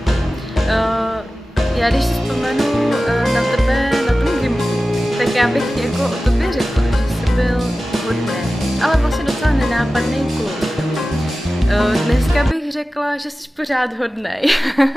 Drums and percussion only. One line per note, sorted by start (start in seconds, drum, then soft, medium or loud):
0.07 kick loud
0.07 snare loud
0.57 kick loud
0.57 snare loud
1.57 kick loud
1.57 snare loud
1.57 crash medium
1.91 kick loud
1.91 crash medium
1.91 tambourine soft
2.25 closed hi-hat medium
2.25 tambourine medium
2.42 snare soft
2.59 snare loud
2.59 closed hi-hat medium
2.59 tambourine medium
2.92 closed hi-hat medium
2.92 tambourine medium
3.25 closed hi-hat loud
3.25 tambourine medium
3.43 snare soft
3.58 kick medium
3.58 closed hi-hat medium
3.58 tambourine soft
3.92 snare loud
3.92 closed hi-hat loud
3.92 tambourine medium
4.09 kick medium
4.25 closed hi-hat medium
4.25 tambourine soft
4.59 closed hi-hat medium
4.59 tambourine soft
4.93 closed hi-hat medium
4.93 tambourine medium
5.11 snare soft
5.26 snare loud
5.26 closed hi-hat medium
5.26 tambourine medium
5.59 closed hi-hat medium
5.59 tambourine medium
5.77 closed hi-hat medium
5.93 closed hi-hat medium
5.93 tambourine medium
6.11 snare soft
6.26 kick medium
6.26 closed hi-hat medium
6.26 tambourine soft
6.59 snare loud
6.59 closed hi-hat loud
6.59 tambourine medium
6.76 kick medium
6.76 snare soft
6.92 kick medium
6.92 closed hi-hat medium
6.92 tambourine medium
7.10 snare soft
7.26 kick loud
7.26 closed hi-hat medium
7.26 tambourine soft
7.59 closed hi-hat medium
7.59 tambourine medium
7.78 snare soft
7.93 snare loud
7.93 closed hi-hat loud
7.93 tambourine medium
8.10 closed hi-hat soft
8.27 closed hi-hat medium
8.27 tambourine medium
8.43 closed hi-hat medium
8.61 closed hi-hat loud
8.61 tambourine medium
8.78 snare soft
8.94 kick medium
8.94 closed hi-hat medium
9.28 snare loud
9.28 closed hi-hat loud
9.28 tambourine loud
9.45 kick medium
9.60 closed hi-hat medium
9.60 tambourine medium
9.95 closed hi-hat medium
10.28 closed hi-hat medium
10.28 tambourine medium
10.46 snare soft
10.61 snare loud
10.61 closed hi-hat medium
10.61 tambourine medium
10.79 closed hi-hat medium
10.94 closed hi-hat medium
10.94 tambourine medium
11.11 closed hi-hat medium
11.28 closed hi-hat medium
11.28 tambourine medium
11.61 kick medium
11.61 open hi-hat medium
11.61 tambourine soft
11.94 snare loud
11.94 closed hi-hat loud
11.94 tambourine loud
12.12 kick medium
12.12 snare soft
12.27 kick loud
12.27 closed hi-hat medium
12.27 tambourine medium
12.46 kick medium
12.46 snare soft